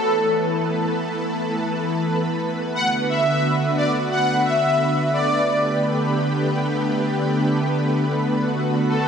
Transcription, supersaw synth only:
0.00 1.00 A4 loud
2.75 2.89 F#5 loud
3.09 3.73 E5 loud
3.77 3.91 D5 medium
4.11 4.46 F#5 loud
4.45 5.09 E5 loud
5.14 6.12 D5 loud
8.89 9.07 A4 loud

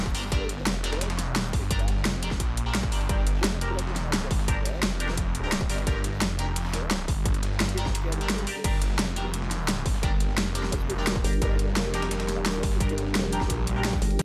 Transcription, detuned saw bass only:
0.00 0.13 E1 loud
0.15 0.31 G1 loud
0.32 0.65 G1 loud
0.67 1.27 F1 loud
1.27 1.52 E1 loud
1.53 2.04 G1 loud
2.05 2.39 F1 loud
2.40 2.91 A#1 loud
2.92 3.08 G1 loud
3.09 3.43 G1 loud
3.44 4.29 F1 loud
4.31 4.81 G1 loud
4.83 5.68 F1 loud
5.69 5.85 G1 loud
5.87 6.20 G1 loud
6.22 7.07 F1 loud
7.08 7.59 G1 loud
7.60 8.46 G1 loud
8.64 8.98 G1 loud
8.99 9.84 F1 loud
9.86 10.36 G1 loud
10.38 10.98 F1 loud
10.98 11.23 E1 loud
11.42 11.75 G1 loud
11.76 12.36 F1 loud
12.36 12.62 E1 loud
12.63 13.14 G1 loud
13.15 13.48 F1 loud
13.50 14.00 A#1 loud

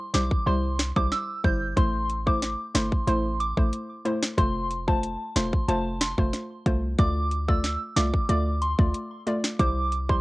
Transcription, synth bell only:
0.14 0.43 D6 medium
0.47 0.62 C6 medium
0.97 1.10 D6 medium
1.12 1.27 E6 medium
1.45 1.60 G6 medium
1.77 2.06 C6 loud
2.27 2.56 D6 medium
2.75 3.04 C6 medium
3.07 3.23 C6 medium
3.40 3.55 D6 medium
4.38 4.67 C6 loud
4.88 5.17 A5 medium
5.36 5.65 C6 medium
5.68 5.84 A5 medium
6.01 6.16 C6 medium
6.99 7.28 D6 loud
7.49 7.78 E6 medium
7.96 8.26 D6 medium
8.29 8.45 D6 medium
8.62 8.77 C6 medium
9.60 9.89 D6 loud
10.09 10.21 C6 medium

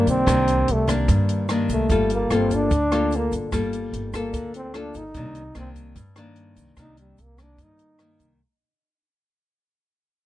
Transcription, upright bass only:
0.07 0.26 C2 medium
0.27 0.65 C2 medium
0.68 1.06 C2 medium
1.08 1.65 G2 medium
1.69 1.91 C2 medium
1.90 2.27 G1 medium
2.31 2.68 G1 medium
2.71 3.28 D2 medium
3.32 3.51 G1 medium
3.52 3.90 G1 medium
3.93 4.31 G1 medium
4.33 4.90 D2 medium
4.94 5.17 G1 medium
5.15 5.53 C2 medium
5.55 5.93 C2 medium
5.96 6.53 G2 medium
6.56 6.76 C2 medium
6.77 7.15 C2 medium
7.18 7.56 C2 medium
7.58 8.16 G2 medium
8.19 8.38 C2 medium

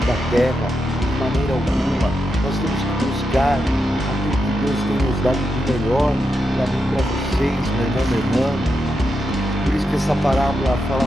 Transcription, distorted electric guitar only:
0.01 1.00 D#2 medium
0.01 1.00 A#2 loud
0.01 1.00 D#3 loud
1.01 1.33 C2 medium
1.01 1.33 G2 loud
1.01 1.34 C3 loud
1.33 1.66 D#2 medium
1.33 1.66 A#2 loud
1.33 1.67 D#3 loud
1.67 1.99 C2 loud
1.67 1.99 G2 loud
1.67 2.00 C3 loud
1.99 2.31 F#2 medium
1.99 2.32 C#3 medium
1.99 2.32 F#3 loud
2.31 2.64 G#2 loud
2.31 2.65 D#3 medium
2.31 2.66 G#3 loud
2.64 3.31 C2 medium
2.64 3.32 G2 loud
2.64 3.32 C3 loud
3.31 3.64 D#2 medium
3.31 3.64 A#2 loud
3.31 3.65 D#3 loud
3.64 3.97 C2 loud
3.64 3.97 G2 loud
3.64 3.99 C3 loud
3.98 4.29 G2 loud
3.98 4.30 D3 loud
3.98 4.31 G3 loud
4.30 4.97 G#2 loud
4.30 4.97 D#3 loud
4.30 4.98 G#3 loud
4.98 5.97 F#2 loud
4.98 5.98 C#3 loud
4.98 5.98 F#3 loud
5.98 6.97 C2 loud
5.98 6.97 G2 loud
5.98 6.98 C3 loud
6.98 7.30 C2 loud
6.98 7.31 G2 loud
6.98 7.32 C3 loud
7.31 7.63 F#2 loud
7.31 7.64 C#3 loud
7.31 7.64 F#3 loud
7.64 7.96 G#2 loud
7.64 7.96 D#3 loud
7.64 7.97 G#3 loud
7.96 8.63 C2 loud
7.96 8.63 G2 medium
7.96 8.64 C3 loud
8.64 8.97 D#2 loud
8.64 8.97 A#2 loud
8.64 8.98 D#3 loud
8.97 9.29 C2 medium
8.97 9.28 G2 loud
8.97 9.30 C3 loud
9.29 9.62 G2 medium
9.29 9.62 D3 loud
9.29 9.62 G3 loud
9.63 10.30 G2 loud
9.63 10.30 D3 loud
9.63 10.30 G3 loud
10.31 10.64 C2 loud
10.31 10.64 G2 loud
10.31 10.64 C3 loud
10.65 11.06 D#2 medium
10.65 11.06 A#2 loud
10.65 11.06 D#3 loud

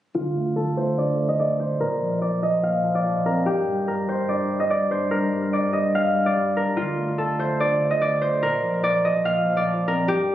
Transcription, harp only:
0.15 2.67 F4 loud
0.56 1.86 A4 medium
0.77 1.59 C5 medium
0.98 1.34 D5 medium
1.28 1.45 D#5 medium
1.39 2.21 D5 medium
1.60 3.58 C5 medium
1.80 3.25 A#4 medium
2.22 2.49 D5 medium
2.43 3.01 D#5 medium
2.63 4.30 F5 medium
2.95 4.28 D5 medium
3.26 3.87 A#4 medium
3.46 5.81 G4 loud
3.88 5.11 A#4 medium
4.09 4.91 C5 medium
4.29 4.66 D5 medium
4.60 4.76 D#5 medium
4.70 5.53 D5 medium
4.91 6.89 C5 medium
5.11 6.56 A#4 medium
5.53 5.79 D5 medium
5.73 6.32 D#5 medium
5.95 7.61 F5 medium
6.26 7.60 D5 medium
6.57 7.24 A#4 medium
6.77 9.29 F4 loud
7.18 8.49 A4 medium
7.39 8.21 C5 medium
7.60 7.97 D5 medium
7.91 8.07 D#5 medium
8.01 8.83 D5 medium
8.21 10.19 C5 medium
8.43 9.87 A#4 medium
8.84 9.11 D5 medium
9.05 9.63 D#5 medium
9.25 10.35 F5 medium
9.57 10.35 D5 medium
9.88 10.35 A#4 medium
10.08 10.35 G4 loud

